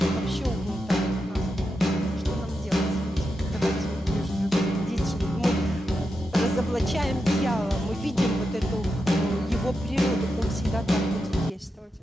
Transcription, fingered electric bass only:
0.00 0.15 E1 medium
0.23 0.38 C2 medium
0.45 0.61 B1 medium
0.68 0.83 A2 medium
0.90 1.21 B1 medium
1.35 1.51 B1 loud
1.58 1.74 B1 medium
1.81 1.96 E2 medium
2.03 2.18 D2 medium
2.26 2.41 D2 loud
2.48 2.64 D2 medium
2.71 2.87 D2 medium
2.94 3.09 D2 medium
3.17 3.32 D2 loud
3.39 3.54 D2 medium
3.61 3.77 D2 medium
3.85 4.00 D2 medium
4.07 4.23 A1 medium
4.30 4.45 G2 medium
4.52 4.83 A1 medium
4.98 5.13 A1 loud
5.20 5.36 A1 medium
5.42 5.74 D#2 medium
5.88 6.04 E1 loud
6.11 6.26 E1 medium
6.34 6.49 E1 medium
6.55 6.71 E1 medium
6.80 6.95 E1 loud
7.03 7.18 E1 medium
7.24 7.39 E1 medium
7.47 7.62 A1 medium
7.71 7.86 B1 loud
7.92 8.08 A2 medium
8.15 8.47 B1 medium
8.62 8.77 B1 loud
8.85 9.00 B1 medium
9.06 9.22 E2 medium
9.29 9.45 D2 loud
9.52 9.68 D2 loud
9.74 9.90 D2 medium
9.96 10.12 D2 medium
10.19 10.35 D2 medium
10.42 10.58 D2 medium
10.65 10.81 D2 medium
10.88 11.03 D2 medium
11.10 11.26 G#1 medium
11.33 11.49 A1 loud

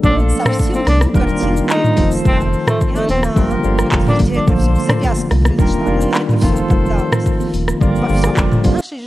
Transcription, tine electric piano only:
0.02 0.83 F3 medium
0.02 0.84 A3 medium
0.02 0.84 A#3 medium
0.02 0.84 D4 medium
0.02 0.85 A4 medium
1.13 1.36 D#3 loud
1.13 1.37 G3 medium
1.13 1.37 A#3 medium
1.13 1.37 D4 medium
1.13 1.38 F4 loud
1.41 1.82 D#3 medium
1.41 1.83 G3 medium
1.41 1.83 A#3 medium
1.41 1.83 D4 medium
1.41 1.84 F4 loud
1.96 2.86 D#3 medium
1.96 2.87 F3 medium
1.96 2.87 A3 medium
1.96 2.87 C4 medium
1.96 2.88 F4 medium
3.35 3.58 D3 loud
3.35 3.59 F3 medium
3.35 3.59 G3 medium
3.35 3.59 A#3 medium
3.35 3.60 F4 loud
3.63 4.05 D3 medium
3.63 4.05 F3 medium
3.63 4.05 G3 medium
3.63 4.06 A#3 medium
3.63 4.06 F4 loud
4.19 4.40 D3 medium
4.19 4.40 F3 medium
4.19 4.40 G3 medium
4.19 4.41 A#3 medium
4.19 4.41 D4 medium
4.46 5.28 D3 medium
4.46 5.28 F3 medium
4.46 5.29 A3 medium
4.46 5.29 A#3 medium
4.46 5.29 F4 medium
5.58 5.81 D#3 loud
5.58 5.81 G3 medium
5.58 5.81 A#3 medium
5.58 5.82 D4 medium
5.58 5.82 F4 loud
5.85 6.27 D#3 medium
5.85 6.27 G3 medium
5.85 6.27 A#3 medium
5.85 6.28 D4 medium
5.85 6.28 F4 loud
6.41 7.31 D#3 medium
6.41 7.31 F3 medium
6.41 7.31 A3 medium
6.41 7.32 C4 medium
6.41 7.32 F4 loud
7.80 8.03 D3 loud
7.80 8.03 F3 medium
7.80 8.03 G3 medium
7.80 8.04 A#3 medium
7.80 8.04 F4 loud
8.08 8.49 D3 medium
8.08 8.49 F3 medium
8.08 8.50 G3 medium
8.08 8.50 A#3 medium
8.08 8.50 F4 medium
8.63 8.81 D3 medium
8.63 8.81 F3 medium
8.63 8.81 G3 medium
8.63 8.81 A#3 medium
8.63 8.81 F4 medium

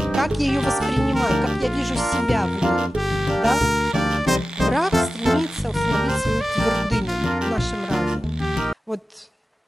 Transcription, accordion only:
0.00 0.20 C4 medium
0.00 0.20 D#4 medium
0.00 0.21 G4 medium
0.63 0.86 A#3 medium
0.63 0.86 D4 medium
0.63 0.86 G4 medium
1.29 1.52 A#3 medium
1.29 1.52 D4 medium
1.29 1.52 G4 medium
1.96 2.19 A#3 medium
1.96 2.19 D4 medium
1.96 2.19 F4 medium
2.62 2.85 A#3 medium
2.62 2.85 D4 medium
2.62 2.85 F4 medium
3.28 3.51 A#3 medium
3.28 3.51 D4 medium
3.28 3.51 G4 medium
3.94 4.17 A#3 medium
3.94 4.17 D4 medium
3.94 4.17 G4 medium
4.26 4.37 G3 loud
4.26 4.37 C4 loud
4.26 4.37 D#4 loud
4.59 4.70 G3 medium
4.59 4.70 C4 medium
4.59 4.70 D#4 medium
4.93 5.03 A3 medium
4.93 5.04 C4 medium
4.93 5.04 F4 medium
5.26 5.36 A3 medium
5.26 5.36 C4 medium
5.26 5.37 F4 medium
5.92 6.15 D4 medium
5.92 6.15 G4 medium
5.92 6.16 A#4 medium
6.58 6.82 D4 medium
6.58 6.82 G4 medium
6.58 6.82 A#4 medium
7.24 7.47 D4 medium
7.24 7.48 F4 medium
7.24 7.48 A#4 medium
7.90 8.14 D4 medium
7.90 8.14 F4 medium
7.90 8.14 A#4 medium
8.56 8.73 D#4 medium
8.56 8.73 G4 medium
8.56 8.73 A#4 medium

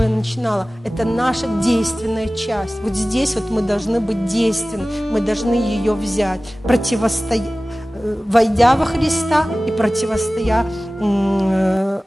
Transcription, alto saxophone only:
1.02 1.99 E4 medium
1.98 2.63 A4 medium
2.62 2.94 G4 medium
2.92 3.82 F#4 medium
3.81 3.88 D4 medium
3.86 4.79 E4 medium
4.79 5.47 D4 medium
5.45 5.73 C4 medium
5.76 6.46 D4 medium
6.69 8.22 E4 medium
8.58 9.55 E4 loud
9.54 10.48 A4 medium
10.47 11.00 F4 medium
11.04 11.14 E4 soft
11.13 11.44 F4 medium
11.42 11.77 E4 medium

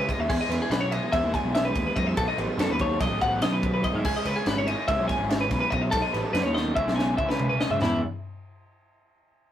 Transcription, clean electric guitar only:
0.09 0.20 D#5 medium
0.20 0.30 E5 medium
0.30 0.40 G#4 medium
0.41 0.49 D#5 medium
0.49 0.60 B4 medium
0.62 0.71 G#4 medium
0.71 0.81 B4 medium
0.81 0.92 C#5 medium
0.92 1.13 D#5 medium
1.12 1.34 E5 loud
1.34 1.54 G#5 medium
1.55 1.65 E5 medium
1.65 1.85 B4 medium
1.86 1.96 B4 medium
1.96 2.07 D#5 medium
2.07 2.17 E5 medium
2.17 2.28 A4 medium
2.28 2.38 D#5 medium
2.38 2.49 B4 medium
2.49 2.59 G#4 medium
2.61 2.71 A4 medium
2.71 2.80 B4 medium
2.81 3.01 C#5 medium
3.02 3.21 D#5 medium
3.22 3.42 F#5 medium
3.42 3.53 D#5 medium
3.52 3.72 B4 medium
3.74 3.84 B4 medium
3.84 3.96 D#5 medium
3.96 4.06 E5 medium
4.05 4.16 G#4 loud
4.17 4.26 D#5 medium
4.26 4.36 B4 medium
4.36 4.47 G#4 medium
4.47 4.57 B4 medium
4.58 4.67 C#5 medium
4.67 4.88 D#5 medium
4.88 5.08 E5 loud
5.08 5.30 G#5 medium
5.30 5.40 E5 medium
5.41 5.59 B4 medium
5.60 5.70 B4 medium
5.70 5.82 D#5 medium
5.82 5.92 E5 medium
5.91 6.02 A4 medium
6.02 6.13 D#5 medium
6.13 6.23 B4 medium
6.23 6.33 A4 medium
6.33 6.43 B4 medium
6.43 6.54 C#5 medium
6.54 6.75 D#5 medium
6.76 6.95 E5 medium
6.96 7.17 G#5 medium
7.17 7.28 E5 medium
7.29 7.48 B4 medium
7.49 7.60 B4 medium
7.61 7.71 D#5 medium
7.71 7.81 E5 medium
7.82 8.01 E4 medium

